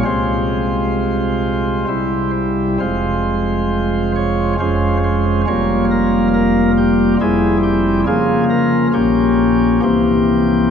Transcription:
<<
  \new Staff \with { instrumentName = "Pipe organ" } { \time 3/4 \key f \minor \tempo 4 = 68 c''2~ c''8 r8 | c''4. des''8 c''8 c''8 | des''8 bes'8 bes'8 g'8 aes'8 g'8 | aes'8 bes'8 g'4 g'4 | }
  \new Staff \with { instrumentName = "Pipe organ" } { \clef bass \time 3/4 \key f \minor <c, c aes c' f'>2 <c, c g c' e'>4 | <f,, f, aes c' f'>2 <f,, f, aes des' f'>4 | <f,, f, g bes f'>2 <f,, f, g c' e'>4 | <des f bes f'>4 <bes,, bes, f bes des'>4 <c, c e bes c'>4 | }
>>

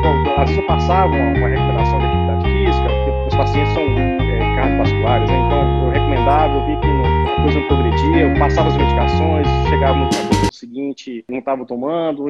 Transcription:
<<
  \new Staff \with { instrumentName = "Clean electric guitar" } { \time 4/4 \key ees \mixolydian \tempo 4 = 137 <g' bes'>8 <f' aes'>8 <ees' g'>8 <f' aes'>8 <g' bes'>8 <des' f'>8 <ees' g'>8 <f' aes'>8 | <f' bes'>8 <f' aes'>4 <ees' g'>8 <f' aes'>8 <aes' c''>4 <f' aes'>8 | <ees' aes'>8 <ees' g'>8 <c' f'>8 <ees' g'>8 <ees' aes'>8 <des' f'>8 <ees' g'>8 <f' aes'>8 | <f' bes'>8 <f' aes'>4 <f' aes'>8 <f' bes'>8 <f' aes'>4 <g' bes'>8 |
<g' bes'>8 <f' aes'>8 <ees' g'>8 <f' aes'>8 <g' bes'>8 <des' f'>8 <ees' g'>8 <f' aes'>8 | <f' bes'>8 <f' aes'>4 <f' aes'>8 <g' bes'>8 <f' aes'>4 <g' bes'>8 | }
  \new Staff \with { instrumentName = "Picked electric bass" } { \clef bass \time 4/4 \key ees \mixolydian ees,8 r16 ees,8 r16 ees,4. c,8 c,8 | des,8. f,8. c,2 g,,8 | aes,,8 r16 aes,,8 r16 aes,,4. g,,8 aes,,8 | bes,,8. des,8. aes,,2 des,8 |
ees,8 r16 ees,8 r16 ees,4. des,8 c,8 | des,8. f,8. c,8 ees,4 r8 g,,8 | }
  \new DrumStaff \with { instrumentName = "Drums" } \drummode { \time 4/4 r4 r4 r4 r4 | r4 r4 r4 r4 | r4 r4 r4 r4 | r4 r4 r4 r4 |
r4 r4 r4 r4 | r4 r4 r4 sn8 sn16 sn16 | }
>>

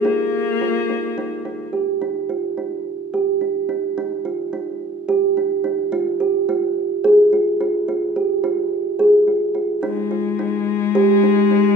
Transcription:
<<
  \new Staff \with { instrumentName = "Kalimba" } { \time 7/8 \key ees \major \tempo 4 = 107 ees'4 f'8 ees'8 ees'8 ees'8 g'8 | ees'8 f'8 ees'4 g'8 ees'8 ees'8 | ees'8 f'8 ees'4 g'8 ees'8 ees'8 | f'8 g'8 f'4 aes'8 f'8 f'8 |
f'8 g'8 f'4 aes'8 f'8 f'8 | ees'8 f'8 ees'4 g'8 ees'8 ees'8 | }
  \new Staff \with { instrumentName = "Viola" } { \time 7/8 \key ees \major bes2. r8 | r2. r8 | r2. r8 | r2. r8 |
r2. r8 | aes2.~ aes8 | }
>>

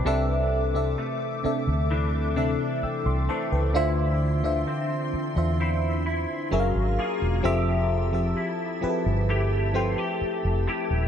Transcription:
<<
  \new Staff \with { instrumentName = "Ambient pad" } { \time 4/4 \key c \major \tempo 4 = 65 << { <a' d'''>1 | <d' c'''>2. <gis' ais''>4 | <g' a''>1 | } \\ { e''1~ | e''2. eis''4 | e''1 | } >> }
  \new Staff \with { instrumentName = "FM electric piano" } { \time 4/4 \key c \major << { <b' g''>16 r2 r8. <g'' e'''>16 <e'' c'''>16 <c'' a''>16 <b' g''>16~ | <b' g''>16 r2. r8. | r1 | } \\ { <c c' d' a' e''>8 r16 <c c' d' a' e''>8 r16 <c c' d' a' e''>8. r16 <c c' d' a' e''>4~ <c c' d' a' e''>16 r16 | <d d' f' c'' e''>8 r16 <d d' f' c'' e''>8. r16 <d d' f' c'' e''>4~ <d d' f' c'' e''>16 <fis cis' gis' ais' e'' eis''>8. r16 | <f c' g' a' e''>8 r16 <f c' g' a' e''>8 r16 <f c' g' aes' a' b'>8. r16 <f c' g' a' g''>4~ <f c' g' a' g''>16 r16 | } >> }
  \new Staff \with { instrumentName = "Clean electric guitar" } { \time 4/4 \key c \major <c d'>4 a4 <e a d'>8 d'4 <e a d'>8 | <d e'>4 c'4 <c' e'>8 e'8 fis8 <ais eis' gis'>8 | <f g'>4 e'4 <a e' g'>8 f'16 g'8. <a e' g'>8 | }
  \new Staff \with { instrumentName = "Fingered electric bass" } { \clef bass \time 4/4 \key c \major c,4 r8. d,4 r8 c,16 r16 des,16 | d,4 r8. e,4 r16 fis,,16 gis,,16 r16 e,,16 | f,,4 r8. g,,4 r8 f,,16 r16 ees,,16 | }
>>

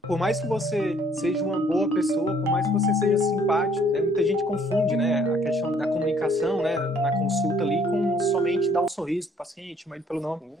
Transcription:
\new Staff \with { instrumentName = "Marimba" } { \time 6/8 \key c \minor \tempo 4. = 54 << { r16 d''8 r2 r16 | r16 g''8 r2 r16 | r16 ees''8 r2 r16 | r16 f''8 r2 r16 | } \\ { c8 ees16 d''16 ees'16 d''16 d'16 d''16 ees'16 d'16 ees'16 d''16 | c8 aes16 g''16 aes'16 g''16 g'16 g''16 aes'16 g'16 aes'16 g''16 | c8 bes16 ees''16 bes'16 ees''16 ees'16 ees''16 bes'16 aes'16 bes'16 ees''16 | c8 g16 f''16 g'16 f''16 f'16 f''16 g'16 f'16 g'16 f''16 | } >> }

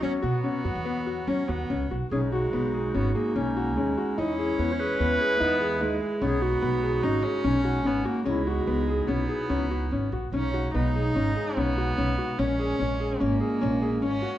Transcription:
<<
  \new Staff \with { instrumentName = "Clarinet" } { \time 5/4 \key b \major \tempo 4 = 146 r1 r4 | gis'8 fis'2~ fis'8 cis'2 | e'4~ \tuplet 3/2 { e'8 cis''16 b'8.~ } b'2~ b'8 r8 | gis'8 fis'2~ fis'8 cis'2 |
e'8 fis'4 r2. r8 | r1 r4 | r1 r4 | }
  \new Staff \with { instrumentName = "Grand piano" } { \time 5/4 \key b \major cis'8 fis'8 cis'8 fis'8 b8 fis'8 cis'8 fis'8 cis'8 fis'8 | cis'8 fis'8 b8 gis'8 cis'8 gis'8 cis'8 fis'8 cis'8 fis'8 | dis'8 gis'8 b8 gis'8 b8 gis'8 dis'8 gis'8 dis'8 gis'8 | cis'8 fis'8 b8 gis'8 cis'8 gis'8 cis'8 fis'8 cis'8 fis'8 |
cis'8 fis'8 b8 gis'8 cis'8 gis'8 cis'8 fis'8 cis'8 fis'8 | cis'8 fis'8 b8 gis'8 cis'8 gis'8 cis'8 fis'8 cis'8 fis'8 | cis'8 gis'8 cis'8 gis'8 cis'8 gis'8 cis'8 gis'8 cis'8 fis'8 | }
  \new Staff \with { instrumentName = "Viola" } { \time 5/4 \key b \major cis'8 b2~ b8 cis'8 b4 r8 | gis2 b8 ais4. gis4 | cis'2. b4 gis4 | b2 dis'8 cis'4. b8 ais8 |
gis2 b2~ b8 r8 | cis'4 dis'2 b2 | cis'2 ais2 cis'4 | }
  \new Staff \with { instrumentName = "Woodwind section" } { \time 5/4 \key b \major << { <fis fis'>1~ <fis fis'>4 | <cis dis'>1~ <cis dis'>4 | <e e'>1~ <e e'>4 | <cis dis'>1~ <cis dis'>4 |
<fis dis' e'>1~ <fis dis' e'>4 | <cis dis'>1~ <cis dis'>4 | <ais, cis'>1~ <ais, cis'>4 | } \\ { b1~ b4 | gis1~ gis4~ | gis1~ gis4~ | gis1~ gis4 |
b1~ b4 | gis1~ gis4 | gis1~ gis4 | } >> }
  \new Staff \with { instrumentName = "Upright bass" } { \clef bass \time 5/4 \key b \major fis8 b,8 r8 fis,16 e,4~ e,16 fis16 r16 dis,8 cis,8 b,,8 | b,,4 b,,4 gis,,8 r8 b,,4 dis,8 r8 | e,4 e,4 dis,8 r8 e,4 dis,8 r8 | b,,4 b,,4 gis,,8 r8 b,,4 gis,,8 r8 |
cis,4 cis,4 b,,8 r8 cis,4 gis,,8 ais,,8 | b,,4 b,,4 gis,,8 r8 b,,4 b,,8 r8 | ais,,4 ais,,4 gis,,8 r8 ais,,4 gis,,8 r8 | }
>>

